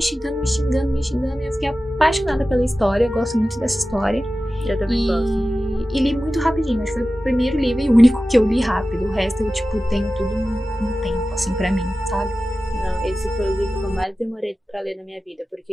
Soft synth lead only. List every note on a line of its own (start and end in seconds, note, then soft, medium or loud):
0.14 1.04 A4 medium
1.08 2.01 A4 loud
2.00 2.71 G4 medium
2.93 3.62 A#4 loud
3.61 3.85 A4 medium
3.86 4.83 A4 medium
4.82 5.78 G4 medium
5.76 6.71 A4 loud
6.69 7.67 A#4 medium
7.65 8.58 G4 loud
8.57 9.50 A4 medium
9.49 10.47 C5 loud
10.46 12.34 A#4 loud
12.33 13.29 A4 loud
13.27 13.77 A#4 loud
13.75 14.04 G4 medium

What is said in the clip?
xingando, me xingando, me xingando, e eu fiquei apaixonada pela história, eu gosto muito dessa história. Eu também gosto. E, e li muito rapidinho, acho que foi o primeiro livro e o único que eu li rápido. O resto eu, tipo, tenho tudo um, um tempo, assim, pra mim, sabe? Não, esse foi o livro que eu mais demorei pra ler na minha vida, porque